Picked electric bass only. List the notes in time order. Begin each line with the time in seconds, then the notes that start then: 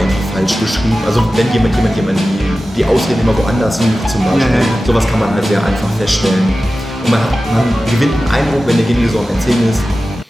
Already playing: G1
0.35 E1
0.50 E1
0.91 D2
1.17 E1
1.32 G1
1.58 E1
1.73 E1
2.00 E1
2.14 E1
2.40 D2
2.54 E1
2.81 E1
3.22 G1
3.64 E1
3.77 E1
4.18 D2
4.45 E1
4.59 G1
4.86 E1
5.01 A1
5.28 A1
5.41 A1
5.67 G2
5.81 A1
6.08 A1
6.49 C2
6.63 C2
7.04 D2
7.30 C2
7.45 D2
7.86 E2
8.27 E1
8.53 E1
8.67 E1
8.94 D2
9.07 E1
9.34 E1
9.75 G1
10.16 E1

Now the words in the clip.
irgendwie falsch beschrieben. Also wenn jemand, jemand, jemand die, die Ausreden immer woanders sucht zum Beispiel, ja, ja, ja. sowas kann man halt sehr einfach feststellen. Und man, hat, man gewinnt einen Eindruck, wenn derjenige so am Erzählen ist,